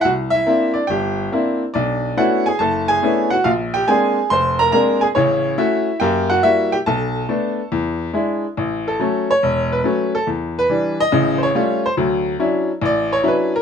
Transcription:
X:1
M:4/4
L:1/8
Q:"Swing" 1/4=141
K:A
V:1 name="Upright piano"
[Ff] [Ee]2 [Dd] [=G=g]2 z2 | [Dd]2 [Ff] [Gg] [Aa] [Gg]2 [Ff] | [=F=f] [=G=g] [_A_a]2 [=c=c'] [_B_b] [Bb] [Aa] | [Cc]2 [Ee]2 [=G=g] [Ff] e [Gg] |
[Aa]4 z4 | z A2 c2 B2 A | z B2 ^d2 [=c^c]2 =c | z4 d c B _B |]
V:2 name="Upright piano"
=C,,2 [_B,=CDE] z =G,,,2 [B,CDE] z | B,,,2 [A,B,CDE] z F,,,2 [A,B,CDE] z | _B,,,2 [_A,_B,=CD] z =F,,,2 [A,B,CD] z | [A,,,C,]2 [A,CF] z [F,,^A,]2 [=G,A,EF] z |
B,,,2 [A,B,D] z E,,2 [G,DE] z | A,,,2 [F,A,C] z E,,,2 [F,A,C] z | E,,2 [E,=G,D] z [A,,,C,]2 [G,A,C^E] z | [D,,F,]2 [F,CDE] z A,,,2 [F,CDE] z |]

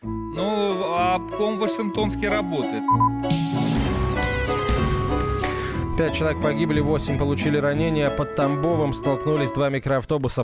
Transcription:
X:1
M:3/4
L:1/8
Q:1/4=186
K:A
V:1 name="Violin section"
z2 e2 e2 | z2 e2 e2 | z2 f2 f2 | z2 f2 f2 |
z2 f2 f2 | z2 f2 f2 | z2 a2 a2 | z2 g2 g2 |
z2 e2 e2 | z2 e2 e2 |]
V:2 name="Violin section"
z2 c2 c2 | z2 c2 c2 | z2 c2 c2 | z2 c2 c2 |
z2 B2 B2 | z2 B2 B2 | z2 e2 e2 | z2 e2 e2 |
z2 e2 e2 | z2 e2 e2 |]
V:3 name="Clarinet"
E2 A2 F2 | E2 F2 E2 | C6- | C6 |
F2 B2 G2 | F2 G2 F2 | E6- | E4- E z |
E2 A2 F2 | E2 F2 E2 |]
V:4 name="Viola section"
z2 E2 E2 | z2 E2 E2 | z2 E2 E2 | z2 E2 E2 |
z2 D2 D2 | z2 D2 D2 | z2 C2 C2 | z2 B,2 B,2 |
z2 C2 C2 | z2 C2 C2 |]
V:5 name="Cello section" clef=bass
A,,2 z4 | A,,2 z4 | ^A,,2 z4 | ^A,,2 z4 |
B,,2 z4 | D,,2 z4 | E,,2 E,,2 A,,2 | G,,2 F,,2 G,,2 |
A,,2 z4 | A,,2 z4 |]
V:6 name="Double bass section" clef=bass
A,,,2 z4 | A,,,2 z4 | ^A,,,2 z4 | ^A,,,2 z4 |
B,,,2 z4 | D,,2 z4 | E,,,2 z4 | E,,,2 z4 |
A,,,2 z4 | A,,,2 z4 |]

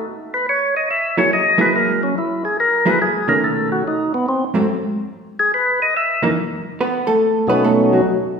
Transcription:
X:1
M:4/4
L:1/8
Q:"Swing" 1/4=142
K:Bmix
V:1 name="Tonewheel organ"
z B c d e c d B | ^A C E G A B G A | A F D B, ^B, z3 | z G B d e ^A z2 |
z3 [B,,F,A,CD]3 z2 |]
V:2 name="Hollow-body jazz guitar"
z4 z [F,^A,EG] z [F,A,EG]- | [F,^A,EG]2 z3 [F,A,EG] z [B,,D,=A,C]- | [B,,D,A,C]2 z3 [G,,F,A,^B,] z2 | z4 z [F,,E,^A,D] z2 |
[B,B] [A,A]2 [B,B] [A,A] [F,F] z2 |]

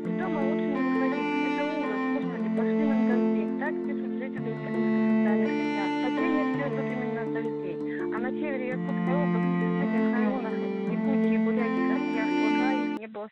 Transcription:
X:1
M:6/8
L:1/16
Q:3/8=55
K:F
V:1 name="Kalimba"
z A, F2 C A2 C2 z A2 | z A, A2 C F2 C F A,2 z | z A, F2 A, A2 D2 z A2 | z A, A2 D A2 D F A,2 z |
z A, F2 C A2 C2 z A2 | z A, A2 C F2 C F A,2 z |]
V:2 name="Kalimba" clef=bass
F,12 | F,12 | D,12 | D,12 |
F,12 | F,12 |]
V:3 name="Cello"
A,4 C2 D4 C2 | A,8- A,2 z2 | A,6 D4 C2 | A,4 z8 |
F,6 A,2 G,4 | A,4 C2 D6 |]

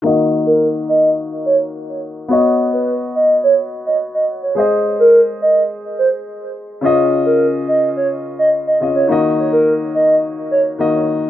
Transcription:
X:1
M:4/4
L:1/16
Q:1/4=106
K:Ebm
V:1 name="Soft synth lead"
z3 B2 z e2 z2 d z4 z | z3 =B2 z ^d2 ^c z2 d z d z c | z3 B2 z e2 z2 =c z4 z | z3 B2 z e2 d z2 e z e z d |
z3 B2 z e2 z2 d z4 z |]
V:2 name="Grand piano"
[E,B,Ge]16 | [=B,^F^c^d]16 | [A,A=ce]16 | [D,DFe]12- [D,DFe]2 [D,DFe]2 |
[E,B,Ge]12 [E,B,Ge]4 |]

